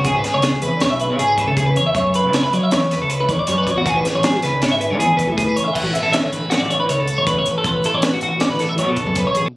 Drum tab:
CC |----------|----------|----------|x---------|
HH |xxxxxxxxxx|xxxxxxxxxx|xxxxxxxxxx|-xxxxxxxxx|
SD |-oo-o-----|--o-oo----|-oooo-----|--o-o-----|
BD |o------oo-|o------o-o|o------oo-|o-------o-|

CC |----------|
HH |xxxxxxxxxx|
SD |--o-oo----|
BD |o------oo-|